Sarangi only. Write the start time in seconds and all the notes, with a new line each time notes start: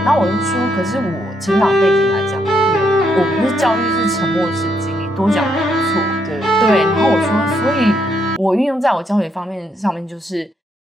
Already playing: E4
0.20 E4
1.48 G4
1.62 G4
2.46 A4
2.75 G4
3.04 E4
3.33 D4
3.60 E4
4.16 E4
5.28 D4
5.42 C4
5.55 E4
5.62 D4
5.70 E4
6.42 A4
6.69 G4
6.96 E4
7.24 D4
7.51 E4
8.09 E4